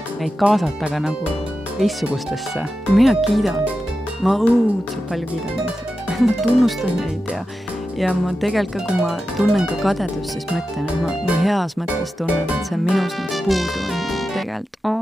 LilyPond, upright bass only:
\new Staff \with { instrumentName = "Upright bass" } { \clef bass \time 4/4 \key g \minor \tempo 4 = 150 r4. d,4. d,4~ | d,4. d,4. g,,4~ | g,,4. d,4. d,4~ | d,4. a,,4. g,,4~ |
g,,4. g,4. d,4~ | d,4. a,,4. g,,4~ | g,,4. d,4. d,4 | d,8 r4 d,8 r8 d,8 d,8 r8 |
r4. d,4. d,4 | }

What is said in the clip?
neid kaasata ka nagu teistsugustesse. mina kiidan ma õudselt palju kiidan naisi ma tunnustan neid ja, ja ma tegelikult ka, kui ma tunnen ka kadedust, siis ma ütlen, et ma, ma heas mõttes tunnen, et see on mhm. minus nagu puudu, et ma tegelikult,